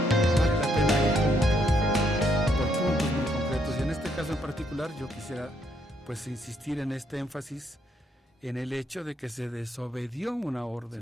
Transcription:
Already playing: C#3 F3 A#3 C4 C#4 F4 G4 A#4 C5 D#5
0.10 A#3 C4 C#4 F4 C5, mid tom
0.24 floor tom
0.36 G#1 D#3 G#3 C4 D#4 F4 C5, kick, closed hi-hat
0.63 G#5, closed hi-hat
0.76 G#1 G#3 C4 D#4 F4 G#4
0.89 G#1 F5, snare, closed hi-hat, tambourine
1.02 G#3 C4 D#4 F4 D#5
1.16 G#1 G5, closed hi-hat
1.41 G#1 G#3 C4 D#4 F4 C5 G#5, kick, closed hi-hat
1.68 G#1, kick, closed hi-hat
1.81 G#3 C4 D#4 F4 A#4
1.94 G#1, snare, closed hi-hat, tambourine
2.20 G#1 G#3 C4 D#4 F4 A#4 D#5, open hi-hat
2.47 D#2 G3 A#3 C#4 D#4 G4 C#5, kick, closed hi-hat
2.74 closed hi-hat
2.86 D#2 A#3 C#4 D#4 G4 C#5
3.00 D#2, snare, closed hi-hat, tambourine
3.12 A#3 C#4 D#4 G4 C#5
3.27 D#2 C#5, closed hi-hat
3.52 D#2 A#3 C#4 D#4 G4 C#5 D#5, kick, closed hi-hat
3.79 D#2, kick, closed hi-hat
3.91 A#3 C#4 D#4 G4 D#5
4.05 D#2 C5, snare, closed hi-hat, tambourine
4.30 D#2 A#3 C#4 D#4 G4 C5 D#5, kick, open hi-hat
4.57 F1 F3 G#3 C4 D#4 F4 C5, kick, closed hi-hat
4.84 G#5, closed hi-hat
4.97 F1 G#3 C4 D#4 F4 C5
5.10 F5, snare, closed hi-hat, tambourine
5.23 G#3 C4 D#4 F4 G#4
5.37 F1 G5, closed hi-hat
5.62 F1 G#3 C4 D#4 F4 C5 G#5, kick, closed hi-hat
5.90 F1, kick, closed hi-hat
6.02 G#3 C4 D#4 F4 D#5
6.16 F1, snare, closed hi-hat, tambourine
6.42 F1 G#3 C4 D#4 F4 C5 F5, open hi-hat
6.68 G#1 F3 G#3 C4 D#4 F4 C5 F5, kick, closed hi-hat
6.96 closed hi-hat
7.07 G#1 G#3 C4 D#4 F4 C5
7.21 G#1, snare, closed hi-hat, tambourine
7.33 G#3 C4 D#4 F4 A#4
7.48 G#1 D#5, closed hi-hat
7.73 G#1 G#3 C4 D#4 F4 C5 G#5, kick, closed hi-hat
8.00 G#1, kick, closed hi-hat
8.13 G3 G#3 C4 D#4 F4
8.26 G#1, closed hi-hat, high tom, tambourine
8.52 G#1 G#3 C4 D#4 F4 A#4, mid tom, open hi-hat
8.66 floor tom

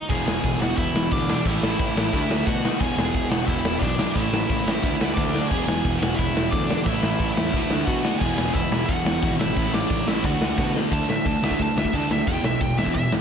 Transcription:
Already playing: D#5
0.09 E1 E2 B2 E3 G#4 G#5, kick, crash
0.26 E1 G#4 G#5, snare
0.44 E1, kick, ride
0.60 E1 E2 B2 E3 F#4 F#5, snare
0.77 E1 E4 E5, kick, ride
0.95 E1, snare
1.12 D2 E2 B2 E3 D4 D5, kick, ride
1.28 E2 B2 E3, snare
1.45 A1 A2 E3 A3 E4 E5, kick, ride
1.62 A1, snare
1.79 A1, kick, ride
1.96 A1 A2 E3 A3, snare
2.13 D2 D3 A3 D4, kick, ride
2.30 D2, snare
2.46 B2 F#4 F#5, kick, ride
2.64 D3 A3 D4, snare
2.80 E1 E2 B2 E3 G#4 G#5, kick, crash
2.96 E1 G#4 G#5, snare
3.14 E1, kick, ride
3.29 E1 B2 E3 F#4 F#5, snare
3.34 E2
3.46 E1 E4 E5, kick, ride
3.64 E1, snare
3.79 B1 E2 D4 D5, kick, ride
3.83 B2 E3
3.98 E2 B2 E3, snare
4.12 A1 A2 E3 E4 E5, kick, ride
4.17 A3
4.33 A1, snare
4.50 A1, kick, ride
4.66 A1 A2 E3 A3, snare
4.83 D2 D3 A3 D4, kick, ride
5.01 D2, snare
5.14 D2 D4 D5, kick, snare
5.34 D3 A3 D4, snare
5.48 E1 E2 G#4 G#5, kick, crash
5.52 B2 E3
5.66 E1 G#4 G#5, snare
5.85 E1, kick, ride
5.99 E1 E3 F#4 F#5, snare
6.04 E2 B2
6.16 E1 E4 E5, kick, ride
6.36 E1, snare
6.50 D2 E2 B2 D4 D5, kick, ride
6.55 E3
6.68 E2 B2 E3, snare
6.85 A1 A2 E3 A3 E4 E5, kick, ride
7.03 A1, snare
7.20 A1, kick, ride
7.37 E2 A2 E3 A3, snare
7.53 D2 D3 A3 D4, kick, ride
7.70 D2, snare
7.85 B2 F#4 F#5, kick, ride
8.05 D3 A3 D4, snare
8.19 E1 E2 B2 G#4 G#5, kick, crash
8.24 E3
8.37 E1 G#4 G#5, snare
8.53 E1 E4 E5, kick, ride
8.72 E1 E2 B2 E3, snare
8.86 E1 F#4 F#5, kick, ride
9.06 E1, snare
9.23 G#1 E2 B2 E3, kick, ride
9.39 B2 E3 E4 E5, snare
9.43 E2
9.56 A1 A2 E3 A3, kick, ride
9.73 A1 D4 D5, snare
9.90 A1, kick, ride
10.06 A1 A2 E3 A3 E4 E5, snare
10.24 D2 D3 A3 D4 F#4 F#5, kick, ride
10.41 D2, snare
10.58 B2, kick, snare
10.75 D3 A3 D4, snare
10.91 D2 D3 A3 D4 A5, kick, crash
11.08 A2 D3 A3 E5, snare
11.25 D2 D3 A3 A5, kick, crash
11.42 D2 D3 A3 D4 E5, snare
11.51 kick
11.59 D2 D3 A3 A5, kick, crash
11.76 D2 D3 A3 E5, snare
11.85 kick
11.93 D2 D3 A3 D4 A5, kick, crash
12.10 D2 D3 A3 E5, snare
12.27 E1 E2 B2 E3 G5, kick, crash
12.44 B1 E2 B2 E5, snare
12.61 E1 E2 B2 G5, kick, crash
12.78 E1 E2 B2 E3 E5, snare
12.86 kick
12.94 E1 E2 B2 E5, kick, crash
13.12 E1 E2 B2, snare

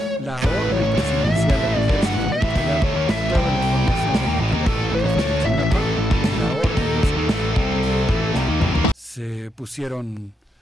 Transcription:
Already playing: C#5
0.42 A1 A2 E3 A3 B4, kick, open hi-hat
0.69 A1 A2 E3 C#5
0.82 A1 A2 E3
0.95 D2 D3 A3 D4, snare, open hi-hat
1.22 A1 A2 E3 E5
1.36 A1 A2 E3
1.49 A1 A2 E3 A3, kick, open hi-hat
1.75 A1 A2 E3
1.79 D5
1.88 G1 G2 D3 G3, kick
2.03 F#5, snare, open hi-hat
2.14 A1 A2 E3
2.28 E5, muted distorted electric guitar stroke, muted picked electric bass stroke
2.41 A1 A2 E3, kick
2.53 D#2 D#3 A#3 D#4, kick, open hi-hat
2.80 D2 D3 A3, kick
2.84 C#5
2.94 D#2 D#3 A#3
3.06 A1 A2 E3 A3, snare, open hi-hat
3.11 E5
3.35 C2 C3 G3 C4 G5, kick
3.62 open hi-hat
3.87 A1 A2 E3 A3, kick
4.12 C2 C3 G3, snare, open hi-hat
4.25 D#2 D#3 A#3
4.38 A1 A2 E3
4.52 D#2 D#3 A#3
4.66 A1 A2 E3 A3 A4, kick, open hi-hat
4.91 A1 A2 E3 C#5
5.04 A1 A2 E3
5.15 D2 D3, snare, open hi-hat
5.20 A3 D4
5.43 A1 A2 E3 E5
5.57 A1 A2 E3 E5
5.71 A1 A2 E3 A3 A4, kick, open hi-hat
5.97 A1 A2 E3
6.11 G1 G2 D3 G3, kick
6.24 snare, open hi-hat
6.34 A1 A2
6.38 E3
6.49 muted picked electric bass stroke, muted distorted electric guitar stroke
6.64 A1 A2 E3, kick
6.76 D#2 D#3 A#3 D#4, kick, open hi-hat
7.02 D2 D3 A3, kick
7.15 D#2 D#3 A#3
7.28 A1 A2 E3 A3, snare, open hi-hat
7.55 C2 C3 G3 C4, kick
7.83 open hi-hat
8.08 A1 A2 E3 A3, kick
8.34 C2 C3 G3, snare
8.47 D#2 D#3 A#3
8.60 A1 A2 E3, mid tom
8.73 D#2 D#3 A#3, floor tom
8.85 A1 A2 E3 A3, kick

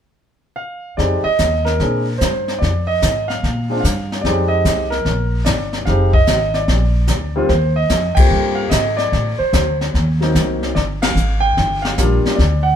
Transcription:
0.56 F5
0.97 F2 G#3 C4 D#4 G4 D5, brush sweep, kick, snare
1.24 D#5, muted upright bass stroke
1.39 D#2, kick, snare, hi-hat pedal
1.65 A#4, snare
1.80 A#2 G#3 C4 D4 G#4, brush sweep, kick, snare
2.18 G2 C5, kick, snare, hi-hat pedal
2.48 snare
2.59 F2 D5, brush sweep, kick, snare
2.87 D#5
3.02 G#2, kick, snare, hi-hat pedal
3.28 F5, snare
3.43 A#2, brush sweep, kick, snare
3.70 G#3 C4 D4 F4
3.80 G2 F5, kick
3.84 snare, hi-hat pedal
4.12 snare
4.21 F2 G#3 C4 D5, brush sweep, kick, snare
4.26 D#4 G4
4.48 D#5
4.65 C2, kick, snare, hi-hat pedal
4.90 A#4, snare
5.05 A#1, brush sweep, kick, snare
5.45 G1 D5, kick, snare, hi-hat pedal
5.73 snare
5.85 F1 G#3 C4 D#4 G4 F5, brush sweep, kick, snare
6.13 D#5, kick
6.27 G#1, kick, snare, hi-hat pedal
6.54 D5, snare
6.68 A#1, brush sweep, kick, snare
7.07 D2, kick, snare, hi-hat pedal
7.36 D#2 G3 A#3 C4 F4
7.49 D#2 C5, brush sweep, kick, snare
7.76 D#5
7.89 F2, kick, snare, hi-hat pedal
8.15 G3 A#3 C4 G5, muted upright bass stroke, kick, ride
8.20 F4
8.30 G2, brush sweep
8.55 F5
8.69 G#2 D#5, kick, snare, hi-hat pedal
8.97 D5, snare
9.12 A2, brush sweep, kick, snare
9.38 C5, muted upright bass stroke
9.53 D2, kick, snare, hi-hat pedal
9.81 snare
9.94 D#2, brush sweep, kick, snare
10.21 F#3 A#3 C4 D#4, snare
10.35 C2, kick, snare, hi-hat pedal
10.63 snare
10.75 G1 D5, brush sweep, kick, snare
11.02 F5, snare, ride
11.15 G#1, hi-hat pedal
11.40 G5
11.57 G1, brush sweep, kick, snare
11.82 F5, snare
11.98 A#1 G3 A#3 D4 F4, kick, snare, hi-hat pedal
12.25 muted upright bass stroke, snare
12.35 D2 D5, brush sweep, kick, snare
12.63 F#5

